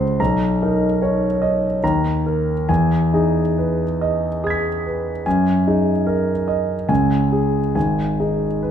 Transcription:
grand piano
Already playing: C#2 C5 C6
0.20 B1 A#5
0.62 D#4 A#4
1.02 C#5
1.42 D#5
1.84 D#2 A#5
2.26 A#4
2.69 E2 G#5
3.13 D#4 G#4
3.58 B4
4.01 D#5
4.44 G#4 D#6 G#6
4.50 B6
4.86 B4
5.26 F#2 G#5
5.67 D#4 G#4
6.07 A#4
6.48 D#5
6.89 C#2 G#5
7.32 G#4
7.75 G#1 G#5
8.20 D#4 G#4
8.62 B4

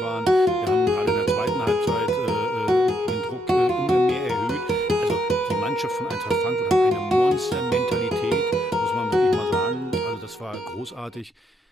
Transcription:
steel-string acoustic guitar
Already playing: A#4
0.26 F#4
0.47 F4
0.67 F#4
0.87 G#4
1.07 A#4
1.27 B4
1.47 A#4
1.67 G#4
1.87 A#4
2.08 B4
2.28 A#4
2.68 F#4
2.88 G#4
3.08 A#4
3.49 F#4
3.69 F4
3.89 F#4
4.09 G#4
4.29 A#4
4.49 B4
4.69 A#4
4.90 G#4
5.10 A#4
5.30 B4
5.50 A#4
6.10 B4
6.30 A#4
6.71 F#4
6.91 F4
7.11 F#4
7.31 G#4
7.52 A#4
7.72 B4
7.91 A#4
8.11 G#4
8.31 A#4
8.52 B4
8.72 A#4
9.12 F#4
9.33 G#4
9.52 A#4
9.93 A#4

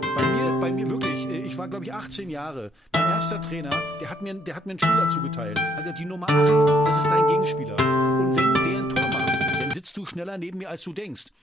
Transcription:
guzheng
Already playing: C3 A3 C4 D4 E4 G4 A4 D5 E5
0.03 C5
0.18 C3
0.23 C5
1.03 D5
2.94 E3 E5
3.71 D5
4.82 E3 E5
5.56 G5
6.28 D3 D5
6.48 A3
6.67 D4
6.86 E4
7.04 A4
7.78 C3 C5
8.38 E5
8.55 D5
8.96 G5
9.02 G5
9.12 G5
9.19 G5
9.27 G5
9.34 G5
9.41 G5
9.48 G5
9.53 G5
9.60 G5

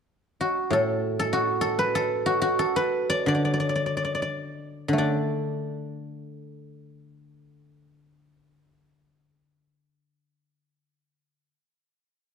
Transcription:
guzheng
0.41 F#4
0.70 A2 A4
1.19 A4
1.33 F#4
1.61 A4
1.79 B4
1.95 A4
2.26 F#4
2.42 F#4
2.59 A4
2.76 B4
3.10 D5
3.26 D3 D5
3.35 D5
3.45 D5
3.53 D5
3.60 D5
3.69 D5
3.75 D5
3.86 D5
3.97 D5
4.04 D5
4.15 D5
4.22 D5
4.88 D3
4.93 A3
4.98 D4 D5

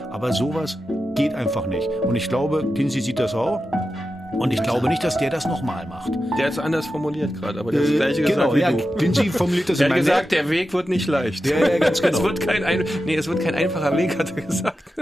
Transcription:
felt piano
Already playing: F#2 B3 D#4 F#4 A4 B4 C#5 D#5 E5 F#5
0.30 F#2 E5
0.88 A3 C#4 F#4
1.16 D#5
1.46 C#5
1.74 A4
2.02 F#2 C#5
2.62 G#3 C#4 E4
3.17 D#5
3.46 E5
3.73 F#2 F#5
4.32 A3 C#4 E4
4.57 E5
4.87 F#5
5.02 D#5
5.16 E5
5.45 F#2 F#5
6.05 A3 B3 D#4
6.32 A5
7.22 F#2
7.80 A3 C#4 E4 A4
8.09 B4
8.25 D#5
8.41 C#5
8.73 A4
9.04 F#2 G#4
9.68 E3 C#4 D#4
10.95 F#2
11.55 F#3 C#4 E4 A4
11.84 B4
12.14 F#3 C#4 E4 A4
12.42 G#4
12.70 F#2 A4
13.32 F#3 C#4 E4 B4
13.61 C#5
13.91 F#3 C#4 E4 E5
14.52 F#2

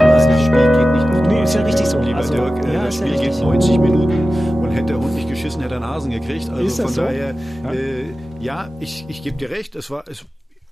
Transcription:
grand piano
0.00 D#2 D#5
0.53 C#4 B4
1.11 F#3
1.72 C#4
2.38 F#4
3.11 C#4
3.43 D#2
3.51 A#2
3.60 F#3
3.68 A#3
3.76 D#4
3.83 F#4

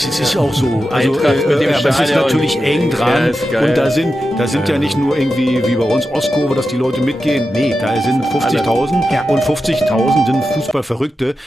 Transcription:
nylon-string guitar
Already playing: D3 D#3 F#3
0.02 A4
0.11 A4
0.22 A4
0.33 D4
0.43 A4
0.52 A4
0.63 A4
0.71 G2
0.82 A#4
0.91 A#4
1.00 A#4
1.19 A#4
1.28 A#4
1.38 A#4
1.47 D4
1.57 D5
1.66 D5
1.75 D5
1.94 A4
2.02 A4
2.12 A4
2.21 G4
2.30 A#4
2.39 A#4
2.48 A#4
2.65 A#4
2.72 A#4
2.81 A#4
2.89 C3
2.98 C5
3.07 C5
3.16 C5
3.33 C5
3.42 C5
3.50 C5
3.58 D#4
3.68 D#5
3.77 D#5
3.85 D#5
4.03 G4
4.12 G4
4.21 G4
4.31 A3
4.39 A4
4.48 A4
4.57 A4
4.75 A4
4.84 A4
4.94 A4
5.03 C3
5.11 C5
5.20 C5
5.31 C5
5.47 C5
5.56 C5
5.64 C5
5.72 D4
5.81 D5
5.90 D5
5.98 D5
6.15 D5
6.24 D5
6.33 D5
6.41 F#4
6.51 C5
6.58 C5
6.66 C5
6.84 C5
6.93 C5
7.02 C5
7.11 A#2
7.20 D5
7.28 D5
7.37 D5
7.55 D5
7.62 D5
7.71 D5
7.79 D4
7.87 G5
7.95 G5
8.04 G5
8.22 G5
8.31 G5
8.40 G5
8.49 G4
8.57 G5
8.66 G5
8.75 G5
8.93 G5
9.02 G5
9.10 G5
9.19 C3
9.29 D#5
9.37 D#5
9.45 D#5
9.64 D#5
9.73 D#5
9.81 D#5
9.89 A3
9.99 G5
10.08 G5
10.16 G5
10.34 D5
10.42 D5
10.50 D5
10.60 A4

